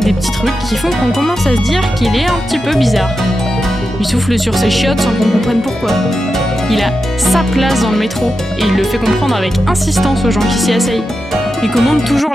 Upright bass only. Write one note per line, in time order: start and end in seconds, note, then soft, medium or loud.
0.01 1.02 F#1 medium
1.37 2.38 F#1 loud
2.72 3.06 B1 loud
3.17 3.56 A#1 medium
3.63 4.02 G#1 medium
4.08 5.09 F#1 loud
5.44 5.77 C#2 medium
5.89 6.28 G#1 loud
6.34 6.73 A#1 medium
6.80 7.81 B1 medium
8.16 9.16 F#1 medium
9.50 10.52 F#1 loud
10.86 11.20 C#2 loud
11.32 11.70 G#1 medium
11.77 12.15 A#1 medium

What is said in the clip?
des petits trucs qui font qu'on commence à se dire qu'il est un petit peu bizarre. Il souffle sur ses chiottes sans qu'on comprenne pourquoi. Il a sa place dans le métro et il le fait comprendre avec insistance aux gens qui s'y asseyent. Il commande toujours